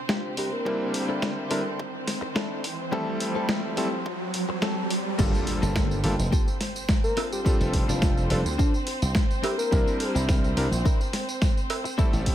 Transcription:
Already playing: C4 C5, riser
0.09 D4 F4 G4, kick, snare
0.37 C4 D4 E4 G4 A#4, open hi-hat
0.53 A#4
0.65 G3 A#3 C4 D4 E4, kick
0.94 muted clean electric guitar stroke, open hi-hat
1.08 C4 D4 E4 A4
1.22 kick, snare
1.50 G3 C4 D4 E4 A4 A#4, open hi-hat
1.79 kick
2.07 muted clean electric guitar stroke, snare, open hi-hat
2.21 muted clean electric guitar stroke
2.35 C4 D4 E4 A4, kick, snare
2.64 open hi-hat
2.92 G3 A3 C4 E4 G4 A4, kick
3.20 muted clean electric guitar stroke, open hi-hat
3.35 C4 G4 A4
3.49 kick, snare
3.77 G3 A3 C4 E4 G4 A4 C5, open hi-hat
4.06 kick
4.34 muted clean electric guitar stroke, open hi-hat
4.49 muted clean electric guitar stroke
4.62 C4 G4 A4, kick, snare
4.90 open hi-hat
5.18 G1 G3 A#3 C4 D4 F4 G4 A4 C5, kick, crash, tambourine, impact
5.34 tambourine
5.47 open hi-hat
5.62 G1 A#3 F4 G4 A4, tambourine
5.76 kick, snare, tambourine
5.91 tambourine
6.03 G1 G3 A#3 D4 F4 A4, open hi-hat
6.19 F1, tambourine
6.32 A#3 F4 G4 A4, kick, tambourine
6.48 tambourine
6.61 muted clean electric guitar stroke, snare, open hi-hat
6.76 tambourine
6.89 kick, snare, tambourine
7.04 A#4, tambourine
7.17 C4 D4 F4 A4, open hi-hat, cowbell
7.32 G4, tambourine
7.45 G3 C4 D4 F4 G4 A4, muted slap bass stroke, kick, tambourine
7.61 F1, tambourine
7.73 kick, open hi-hat
7.88 F1 C4 D4 F4 A4, tambourine
8.02 kick, snare, tambourine
8.17 tambourine
8.30 F1 G3 C4 D4 F4 A4, open hi-hat
8.45 D2, tambourine
8.58 C4 D4 F4 A4, kick, tambourine
8.74 tambourine
8.87 muted clean electric guitar stroke, open hi-hat
9.02 C2, tambourine
9.15 kick, snare, tambourine
9.31 tambourine
9.43 C4 D4 E4 G4 A#4, open hi-hat, cowbell
9.58 A#4, tambourine
9.71 C2 G3 C4 D4 E4 A#4, kick, tambourine
9.87 tambourine
10.00 open hi-hat
10.15 C2 C4 D4 E4 C5, tambourine
10.29 kick, snare, tambourine
10.44 tambourine
10.57 C2 G3 C4 D4 E4 A#4, open hi-hat
10.71 A#1, tambourine
10.85 C4 D4 E4 A#4, kick, tambourine
11.01 tambourine
11.13 muted clean electric guitar stroke, snare, open hi-hat
11.29 tambourine
11.42 kick, snare, tambourine
11.57 tambourine
11.70 open hi-hat, cowbell
11.84 muted clean electric guitar stroke, tambourine
11.98 G3 A3 C4 E4 G4 A4, muted slap bass stroke, kick, tambourine
12.13 A1, tambourine
12.26 kick, open hi-hat

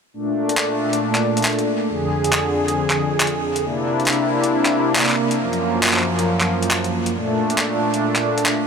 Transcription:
0.14 A#2 A3 D4
0.49 closed hi-hat
0.58 clap
0.93 closed hi-hat
1.15 clap, closed hi-hat
1.37 closed hi-hat
1.42 clap, closed hi-hat
1.45 closed hi-hat
1.50 closed hi-hat
1.52 closed hi-hat
1.59 closed hi-hat
1.89 F2 D3 G#4
2.24 closed hi-hat
2.33 clap
2.68 closed hi-hat
2.90 clap, closed hi-hat
3.20 clap, closed hi-hat
3.27 closed hi-hat
3.56 closed hi-hat
3.64 C3 A#3 D4 E4
4.00 closed hi-hat
4.05 clap, closed hi-hat
4.13 closed hi-hat
4.44 closed hi-hat
4.65 clap, closed hi-hat
4.96 clap, closed hi-hat
4.99 clap
5.02 clap
5.06 clap
5.09 clap, closed hi-hat
5.11 clap
5.13 clap
5.15 clap
5.31 closed hi-hat
5.39 F#2 F3
5.53 closed hi-hat
5.83 clap, closed hi-hat
5.87 clap
5.90 clap
5.93 clap
5.97 clap
5.99 clap
6.01 clap
6.03 clap
6.19 closed hi-hat
6.41 clap, closed hi-hat
6.63 closed hi-hat
6.71 clap
6.84 closed hi-hat
7.06 closed hi-hat
7.15 A#2 A3 D4
7.50 closed hi-hat
7.58 clap
7.94 closed hi-hat
8.16 clap, closed hi-hat
8.38 closed hi-hat
8.46 clap

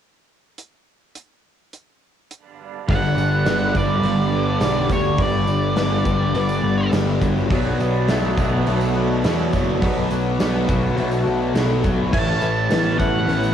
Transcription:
0.58 closed hi-hat
1.15 closed hi-hat
1.73 closed hi-hat
2.31 closed hi-hat
2.88 G1 G2 D3 G3 B3 D4 G4 D5 F#5 B5, kick, open hi-hat, tambourine
3.17 G1, tambourine
3.32 tambourine
3.45 G1 G2 D3 G3 B3, snare, open hi-hat, tambourine
3.74 G1 G2 D3 G3 D5, kick, tambourine
4.03 G1 G2 D3 G3 B3, open hi-hat, tambourine
4.32 D3 G3
4.61 B1 G2 D3 G3, snare, open hi-hat, tambourine
4.90 D2 G2 D3 G3 C#5, kick, snare, tambourine
5.05 tambourine
5.18 G1 G2 D3 G3, kick, open hi-hat, tambourine
5.22 D5
5.47 G1, tambourine
5.63 tambourine
5.76 G1 G2 D3 G3 B3, snare, open hi-hat, tambourine
5.92 tambourine
6.05 G1 G2 D3 G3, kick, tambourine
6.34 G1 G2 D3 G3 B3, open hi-hat, tambourine
6.49 tambourine
6.63 G1 D3 G3
6.92 G1 G2 D3 G3, snare, open hi-hat, tambourine
7.21 G1 G2 D3 F#3 G3, kick, tambourine
7.37 tambourine
7.50 B1 B2 F#3 B3 D4 A4 D5, kick, open hi-hat, tambourine
7.80 B1 F#3, tambourine
7.95 tambourine
8.08 B1 B2 F#3 A3 B3, snare, open hi-hat, tambourine
8.24 tambourine
8.37 B1 B2 F#3 B3, kick, tambourine
8.66 B1 B2 F#3 A3 B3, open hi-hat, tambourine
8.81 tambourine
8.95 F#3 B3
9.24 E2 B2 F#3 B3, snare, open hi-hat, tambourine
9.53 F#1 B2 F#3 B3, kick, snare, tambourine
9.68 tambourine
9.82 B1 B2 F#3 B3, kick, open hi-hat, tambourine
9.96 tambourine
10.11 B1 F#3, tambourine
10.26 tambourine
10.39 B1 B2 F#3 A3 B3, snare, open hi-hat, tambourine
10.68 B1 B2 F#3 B3, kick, tambourine
10.83 tambourine
10.96 B1 B2 F#3 A3 B3, open hi-hat
11.11 tambourine
11.25 B1 F#3 B3, tambourine
11.30 F#3
11.40 tambourine
11.54 B1 B2 F#3 B3, snare, open hi-hat, tambourine
11.69 tambourine
11.83 B1 B2 F#3 B3, kick, tambourine
12.12 A1 A2 E3 A3 C#4 E4 C#5 E5 A5, kick, crash, tambourine
12.41 A1 E3, tambourine
12.57 tambourine
12.70 A1 A2 E3 A3 B3, snare, open hi-hat, tambourine
12.85 tambourine
12.99 A1 A2 E3 A3 F#5, kick, tambourine
13.28 A1 A2 E3 A3 B3, open hi-hat, tambourine
13.43 tambourine

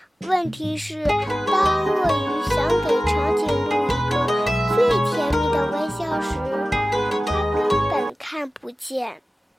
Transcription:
0.21 snare
0.45 high tom
0.63 mid tom
1.05 G#1 G#4, kick
1.21 C#5
1.26 G#3 B3 D#4 G#4 B4, snare
1.30 B4
1.44 G#3 B3 D#4 G#4 C#5, snare
1.62 D#2 D#5, snare
1.85 G#3 B3 D#4 G#4, snare
1.95 snare
2.04 G#1, kick, snare
2.09 C#5
2.26 G#3 B3 D#4 G#4, snare
2.38 snare
2.47 G#1 B4, kick
2.67 G#3 B3 D#4 G#4 A#4, snare
2.76 snare
2.84 G#3 B3 D#4 G#4 A#4, snare
2.89 A#4
2.95 snare
3.04 D#2 G#4, snare
3.27 G#3 B3 D#4 G#4, snare
3.38 snare
3.46 G1 A#4, kick, snare
3.69 G#3 B3 D#4 G#4, snare
3.80 snare
3.88 E1 B4, kick
4.09 G#3 B3 E4 G#4 C#5, snare
4.20 snare
4.26 G#3 B3 E4 G#4 D#5, snare
4.38 snare
4.45 B1 E5, snare
4.69 G#3 B3 E4 G#4, snare
4.80 snare
4.88 E1 C#5, kick, snare
5.11 G#3 B3 E4 G#4 B4, snare
5.22 snare
5.30 D#2 A#4, kick
5.42 snare
5.50 G3 A#3 D#4 G4, snare
5.61 snare
5.68 G3 A#3 D#4 G4, snare
5.79 snare
5.88 A#1, snare
6.11 G3 A#3 D#4 G4, snare
6.22 snare
6.30 D#2, kick, snare
6.43 snare
6.52 G3 A#3 D#4 G4
6.64 snare
6.72 G#1 G#4, kick
6.92 G#3 B3 D#4 G#4 B4, snare
7.04 snare
7.09 G#3 B3 D#4 G#4 C#5, snare
7.22 snare
7.27 D#2 D#5, snare
7.53 G#3 B3 D#4 G#4, snare
7.63 snare
7.70 G#1 C#5, kick, snare
7.94 G#3 B3 D#4 G#4, snare
8.06 snare

